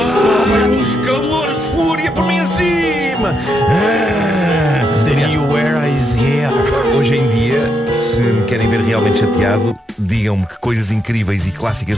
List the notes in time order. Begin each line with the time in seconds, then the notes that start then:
Already playing: D#4
0.13 D#2 G#4
0.46 G#2 E5
0.78 B2 D#4 D#5
1.12 C#3
1.44 D#3 F#5
1.79 E3
2.16 F#3 B5
2.50 E3
2.83 D#3
3.13 B2 A#5
3.47 C#3 C#4 G#5
3.54 A#5
3.61 G#5
3.80 D#3
4.13 E3
4.47 D#3 F#5
4.81 C#3 A#3 E5
5.16 B2
5.50 A#2 C#5
5.83 B2
6.17 D3 A#3 A#4
6.49 C3 G#4
6.83 A#2 A#4
7.18 D3
7.51 D#3 A#3 C#5
7.87 A#2 B4
8.22 G2 A#4
8.59 A#2 G4
8.96 G#2 B3 G4
9.34 A#2